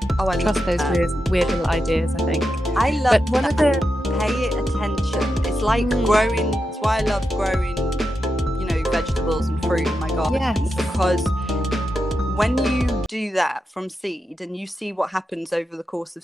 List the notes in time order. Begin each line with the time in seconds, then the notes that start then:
Already playing: F3 A5
0.02 C2, closed hi-hat
0.10 F1 C4 C5 E6, kick
0.33 F1 C4 E4 G4 A4, open hi-hat
0.48 closed hi-hat
0.56 E6, snare
0.72 C2, closed hi-hat
0.79 C4 E4 G4 A4, cross-stick, open hi-hat
0.95 kick, closed hi-hat
1.03 F1 E6
1.26 F1, kick, open hi-hat
1.41 C4 E4 G4 C5, cross-stick, closed hi-hat
1.49 E6, snare
1.65 F1, kick, closed hi-hat
1.72 C4 E4 G4 A4, cross-stick, open hi-hat
1.88 open hi-hat
1.96 D2
2.19 D2 C4 E4 F4 A4, open hi-hat
2.34 closed hi-hat
2.42 C6, snare
2.57 A1, closed hi-hat
2.65 C4 E4 F4 A4, open hi-hat
2.80 A5, kick, closed hi-hat
2.88 D2
3.12 D2, kick, open hi-hat
3.27 closed hi-hat
3.35 snare
3.50 D2, kick, closed hi-hat
3.58 C4 E4 F4 A4, open hi-hat
3.74 closed hi-hat
3.82 C2 D#6, kick
4.05 C2 D4 D#4 G4 A#4, open hi-hat
4.20 closed hi-hat
4.28 D#6, snare
4.43 G1, closed hi-hat
4.51 D4 D#4 G4 A#4, open hi-hat
4.67 kick, closed hi-hat
4.75 C2 D#6
4.98 C2, kick, open hi-hat
5.13 D4 D#4 G4 C5, cross-stick, closed hi-hat
5.21 D6, snare
5.36 G1, kick, closed hi-hat
5.44 C4 D4 F4 A4, cross-stick, open hi-hat
5.60 open hi-hat
5.68 G1
5.91 G1 C4 D4 F4 A4, open hi-hat
6.06 closed hi-hat
6.14 A#5, snare, closed hi-hat
6.29 D2, closed hi-hat
6.37 C4 D4 F4 A4, cross-stick, open hi-hat
6.53 G5, kick, closed hi-hat
6.84 kick, cross-stick, open hi-hat
6.99 G1, closed hi-hat
7.07 snare
7.23 kick, closed hi-hat
7.30 C4 D4 F4 A4, open hi-hat
7.46 closed hi-hat
7.54 F1 F3 A5 E6, kick
7.77 F1 C4 E4 G4 A4, open hi-hat
7.92 closed hi-hat
8.00 E6, snare
8.15 C2, closed hi-hat
8.23 C4 E4 G4 A4, cross-stick, open hi-hat
8.39 kick, closed hi-hat
8.47 F1 E6
8.70 F1, kick, open hi-hat
8.85 C4 E4 G4 C5, cross-stick, closed hi-hat
8.93 E6, snare
9.08 F1, kick, closed hi-hat
9.16 C4 E4 G4 A4, cross-stick, open hi-hat
9.32 open hi-hat
9.40 D2
9.63 D2 C4 E4 F4 A4, open hi-hat
9.78 closed hi-hat
9.86 C6, snare
10.01 A1, closed hi-hat
10.09 C4 E4 F4 A4, open hi-hat
10.25 A5, kick, closed hi-hat
10.33 D2
10.56 D2, kick, open hi-hat
10.71 closed hi-hat
10.79 snare
10.95 D2, kick, closed hi-hat
11.02 C4 E4 F4 A4, open hi-hat
11.18 closed hi-hat
11.26 C2 D#6, kick
11.49 C2 D4 D#4 G4 A#4, open hi-hat
11.65 closed hi-hat
11.72 D#6, snare
11.88 G1, closed hi-hat
11.96 D4 D#4 G4 A#4, cross-stick, open hi-hat
12.11 kick, closed hi-hat
12.19 C2 D#6
12.42 C2, kick, open hi-hat
12.57 D4 D#4 G4 C5, cross-stick, closed hi-hat
12.65 D6, snare
12.81 G1, kick, closed hi-hat
12.88 C4 D4 F4 A4, cross-stick, open hi-hat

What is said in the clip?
oh i Trust those weird, weird little ideas, I think. i love But one that. of the, pay it attention it's like Mm. growing it's why i love growing you know vegetables and fruit in my garden Yes. because when you do that from seed and you see what happens over the course of